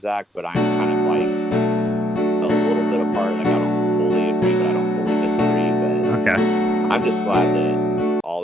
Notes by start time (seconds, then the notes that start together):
0.54 B2 F#3 A3 D4 F#4
1.18 F#3 A3 D4 F#4
1.51 B2 F#3 A3 D4 F#4
2.16 A3 D4 F#4
2.49 B2 F#3 A3 D4 F#4
3.12 F#3 A3 D4 F#4
3.45 B2 F#3 A3 D4 F#4
4.10 A3 D4 F#4
4.42 B2 F#3 A3 D4 F#4
5.06 F#3 A3 D4 F#4
5.39 B2 F#3 A3 D4 F#4
6.03 A3 D4 F#4
6.36 B2 F#3 A3 D4 F#4
7.00 F#3 A3 D4 F#4
7.33 B2 F#3 A3 D4 F#4
7.98 A3 D4 F#4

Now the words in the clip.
Zach, but I'm kind of like a little bit apart. Like I don't fully agree, but I don't fully disagree. But okay. I'm just glad that all